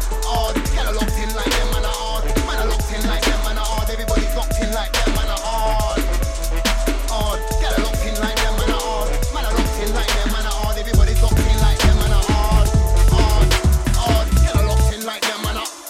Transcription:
Already playing: F#4 A4 E5
0.03 closed hi-hat, maracas
0.11 A4, closed hi-hat, maracas
0.26 closed hi-hat, maracas
0.48 C#5, closed hi-hat, maracas
0.56 snare, maracas
0.71 closed hi-hat, maracas
0.79 C#5
0.94 closed hi-hat, maracas
1.01 A4, snare, closed hi-hat, maracas
1.16 maracas
1.39 B4, maracas
1.46 snare, maracas
1.61 maracas
1.83 C#5, closed hi-hat, maracas
1.91 closed hi-hat, maracas
2.06 closed hi-hat, maracas
2.29 A4, closed hi-hat, maracas
2.36 snare, maracas
2.52 closed hi-hat, maracas
2.59 G#4
2.74 closed hi-hat, maracas
2.82 closed hi-hat, maracas
2.97 maracas
3.04 snare
3.19 maracas
3.26 snare, maracas
3.41 maracas
3.64 closed hi-hat, maracas
3.72 C#5, closed hi-hat, maracas
3.87 closed hi-hat, maracas
4.09 E5, closed hi-hat, maracas
4.16 snare, maracas
4.32 closed hi-hat, maracas
4.39 E5
4.54 closed hi-hat, maracas
4.62 C#5, snare, closed hi-hat, maracas
4.77 maracas
4.99 D5, maracas
5.06 snare, maracas
5.22 maracas
5.45 E5, closed hi-hat, maracas
5.52 closed hi-hat, maracas
5.67 closed hi-hat, maracas
5.90 C#5, closed hi-hat, maracas
5.97 snare, maracas
6.12 closed hi-hat, maracas
6.20 C#5
6.35 closed hi-hat, maracas
6.42 closed hi-hat, maracas
6.58 maracas
6.65 snare
6.80 maracas
6.87 snare, maracas
7.03 maracas
7.25 closed hi-hat, maracas
7.32 A4, closed hi-hat, maracas
7.47 closed hi-hat, maracas
7.70 C#5, closed hi-hat, maracas
7.78 snare, maracas
7.93 closed hi-hat, maracas
8.01 C#5
8.15 closed hi-hat, maracas
8.23 A4, snare, closed hi-hat, maracas
8.38 maracas
8.60 B4, maracas
8.67 snare, maracas
8.82 maracas
9.06 C#5, closed hi-hat, maracas
9.13 closed hi-hat, maracas
9.28 closed hi-hat, maracas
9.50 A4, closed hi-hat, maracas
9.58 snare, maracas
9.73 closed hi-hat, maracas
9.81 G#4
9.95 closed hi-hat, maracas
10.03 closed hi-hat, maracas
10.18 maracas
10.26 snare
10.41 maracas
10.93 F#1 F#4 E5, kick, closed hi-hat, maracas
11.08 closed hi-hat, maracas
11.16 open hi-hat
11.31 F#1 A4, kick, closed hi-hat, maracas
11.39 kick, snare, maracas
11.54 closed hi-hat, maracas
11.61 F#1 A4, open hi-hat
11.76 closed hi-hat, maracas
11.84 C#2 F#4, kick, snare, closed hi-hat, maracas
11.98 maracas
12.06 E1, open hi-hat
12.21 G#4, maracas
12.29 kick, snare, maracas
12.44 maracas
12.51 A1, open hi-hat
12.66 A4, closed hi-hat, maracas
12.74 F#1, kick, closed hi-hat, maracas
12.89 closed hi-hat, maracas
12.97 open hi-hat
13.12 F#1 F#4, kick, closed hi-hat, maracas
13.19 kick, snare, maracas
13.34 closed hi-hat, maracas
13.41 F#1 F#4, open hi-hat
13.56 closed hi-hat, maracas
13.64 C#2, kick, open hi-hat, maracas
13.80 maracas
13.87 E1, snare, open hi-hat
14.02 maracas
14.09 kick, snare, maracas
14.25 maracas
14.32 B1, open hi-hat
14.47 closed hi-hat, maracas
14.54 B1 A4, kick, closed hi-hat, maracas
14.69 closed hi-hat, maracas
14.77 open hi-hat

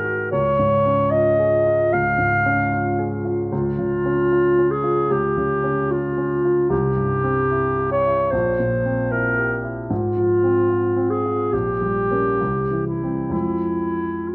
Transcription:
Already playing: G#2 D#3 D#4 F#4 G#4 A#4
0.04 F#4
0.31 C#2 C#5
0.59 G#2
0.86 C#4
1.11 F4 D#5
1.39 G#4
1.66 F4
1.93 C#2 F5
2.18 G#2
2.46 C#4
2.72 F4
2.99 G#4
3.25 F4
3.51 C#2 F4
3.79 C#3
4.05 C#4
4.32 F4
4.58 C#4
4.71 G#4
4.84 F4
5.10 C#2 G4
5.37 C#3
5.64 C#4
5.91 F4
6.18 C#4
6.45 F4
6.70 C2 G4
6.97 G2
7.24 C4
7.51 E4
7.78 G4
7.91 C#5
8.06 E4
8.31 A#1 C5
8.59 A#2
8.85 C4
9.11 E4 A#4
9.38 G4
9.64 E4
9.90 G#2 F4
10.17 F3
10.43 C4
10.70 F4
10.96 C4
11.10 G#4
11.25 F4
11.53 A#1 G4
11.82 G3
12.11 A#3 C#4
12.41 C2
12.71 E3
12.87 E4
13.03 G3 C4
13.29 F2 F3 G#3 C4 E4
14.28 F4

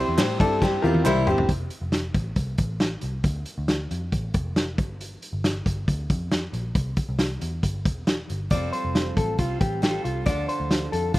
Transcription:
Already playing: E4 G4 C5
0.00 C4 E4
0.08 E2
0.17 A2 C3 G3 C4 E4 G4 C5, snare, clap, ride
0.40 G2 E4 G4 A4 D5, kick, ride
0.44 C4
0.61 G3 C4 E4 G4 C5, kick, snare
0.82 E2 E4 F4 G4 A#4, high tom
0.87 C4
0.94 high tom
1.04 C2 C3 G3 C4 E4 G4 C5, clap, mid tom
1.26 G1 E4 G4 C5, floor tom
1.30 C4
1.38 floor tom
1.49 F1, kick, closed hi-hat
1.70 closed hi-hat
1.81 F1
1.92 snare, closed hi-hat
2.14 A1, kick, closed hi-hat
2.36 C2, kick, closed hi-hat
2.58 A1, kick, closed hi-hat
2.80 snare, closed hi-hat
3.01 C2, closed hi-hat
3.24 D2, kick, closed hi-hat
3.45 closed hi-hat
3.58 D2
3.68 snare, closed hi-hat
3.91 F2, closed hi-hat
4.12 A1, kick, closed hi-hat
4.34 F1, kick, closed hi-hat
4.56 snare, closed hi-hat
4.78 G1, kick, closed hi-hat
5.01 closed hi-hat
5.22 closed hi-hat
5.33 G1
5.44 snare, closed hi-hat
5.66 G1, kick, closed hi-hat
5.88 D2, kick, closed hi-hat
6.10 F2, kick, closed hi-hat
6.31 snare, closed hi-hat
6.53 A#1, closed hi-hat
6.75 C2, kick, closed hi-hat
6.97 kick, closed hi-hat
7.09 C2
7.19 snare, closed hi-hat
7.41 E2, closed hi-hat
7.63 G1, kick, closed hi-hat
7.85 E1, kick, closed hi-hat
8.07 snare, closed hi-hat
8.30 G1, closed hi-hat
8.50 F1 F3 G3 C4 F4 D5, kick, closed hi-hat
8.55 A4
8.73 C5, closed hi-hat
8.84 F1
8.95 snare, closed hi-hat
9.17 A1 A4, kick, closed hi-hat
9.38 C2 G3 C4 F4 A4, kick, closed hi-hat
9.61 A1 G4, kick, closed hi-hat
9.82 G3 C4 F4 G4 A4, snare, closed hi-hat
10.04 C2 F4, closed hi-hat
10.26 D2 D3 F3 D4 F4 D5, kick, closed hi-hat
10.30 A4
10.49 C5, closed hi-hat
10.60 D2
10.71 snare, closed hi-hat
10.92 F2 A4, closed hi-hat
11.14 A1 F3 D4 F4, kick, closed hi-hat

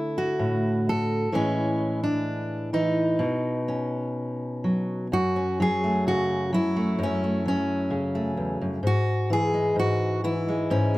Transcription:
Already playing: D3 A3 D4 E4
0.18 F#4
0.39 A2
0.89 A4
1.32 A2 E3 G#3 C#4
2.04 D4
2.73 E3 D#4
3.19 B2
3.68 C#4
4.64 F#3
5.12 F#2 F#4
5.36 C#4
5.60 F#3 G#4
5.84 A3
6.07 C#3 F#4
6.53 F#3 E4
6.76 A3
6.99 F#2
7.03 C#4
7.24 A3
7.46 F#3 C#4
7.90 C#3
8.15 A3
8.37 E2
8.61 F#2
8.83 G#2
8.87 F#4
9.30 E3 G#4
9.54 G#3
9.76 G#2 F#4
10.24 E3 E4
10.49 G#3
10.70 G#2 C#4
10.94 G#3

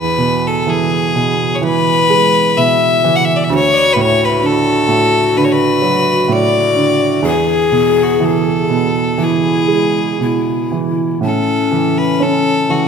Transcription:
Already playing: E2 B4
0.18 B2
0.47 A4
0.67 E3 G#4
1.15 B2
1.55 C#5
1.62 E3 B4
2.10 G#3
2.57 B2 E5
3.04 E3
3.16 F#5
3.24 E5
3.36 D5
3.44 E5
3.50 D2 F#4
3.54 C#5
3.73 C#5 D5
3.93 A2 B4
4.01 C#5
4.24 B4
4.41 D3
4.46 A4
4.88 A2
5.36 D3 B4
5.44 C#5
5.52 B4
5.82 F#3
6.28 A2
6.33 D5
6.75 D3
7.22 E2 G#4
7.29 G#4
7.71 B2
8.02 F#4
8.20 E3
8.24 A4
8.70 B2
9.18 E3 E4
9.23 G#4
9.68 G#3
10.20 B2 E4
10.72 E3
11.21 A2 C#4 A4
11.72 E3
11.98 B4
12.20 C#4 A4
12.69 E3 F#4

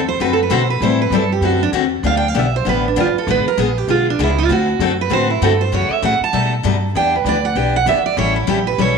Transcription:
Already playing: E2
0.09 C5
0.20 F#2 D3 A3 C4 F#4 A4 B4
0.33 A4
0.43 B4
0.50 B2 D3 A3 C4 F#4 A4 C5
0.70 B4
0.81 A2 E3 G3 C4 E4 A4 C5
1.02 B4
1.10 G2 E3 G3 C4 E4 A4
1.15 A4
1.32 G4
1.41 F#2 D3 A3 C4 F#4 A4
1.45 F#4
1.63 D4
1.72 E2 D3 A3 C4 F#4 A4
2.03 D2 D3 F3 B3 D4 G4 F5
2.17 G5
2.28 F5
2.34 B1 D3 F3 B3 D4 G4
2.39 E5
2.56 C5
2.65 A1 D3 F3 B3 D4 G4 B4
2.88 D4
2.96 G1 D3 F3 B3 D4 G4
3.00 F4
3.15 A4, muted upright bass stroke
3.27 G#1 D3 G#3 B3 F4 G#4 B4
3.45 A#4, muted upright bass stroke
3.57 A#1 D3 G#3 B3 F4 G#4
3.78 G4
3.88 B1 D3 G#3 B3 F4 G#4
4.10 D4
4.19 C#2 D3 G#3 B3 F4 G#4
4.23 E4
4.38 F4
4.49 D2 D3 A3 C4 F#4 A4
4.79 F#2 D3 A3 C4 F#4 A4
5.01 B4
5.10 A2 D3 A3 C4 F#4 A4 C5
5.30 E4
5.41 G2 D3 A3 C4 F#4 A4
5.61 C5
5.72 F#2 C#3 E3 A3 C#4 F#4 C#5
5.90 E5, muted upright bass stroke
6.02 A2 C#3 E3 A3 C#4 F#4 F#5
6.20 A5, muted upright bass stroke
6.33 B2 G3 A3 D#4 A4
6.63 G2 B2 G3 A3 D#4 A4
6.95 E2 E3 B3 D4 G4 G5
7.16 B4
7.24 D2 E3 B3 D4 G4
7.29 D5
7.45 F#5
7.55 B1 E3 B3 D4 G4 G5
7.76 F#5
7.86 G1 E3 B3 D4 G4 E5
8.06 D5
8.17 A1 E3 G3 C#4 E4 A4 C#5
8.36 E4
8.47 A#1 E3 G3 C#4 E4 G4 A4
8.67 B4
8.78 B1 E3 G3 C#4 E4 A4 C#5

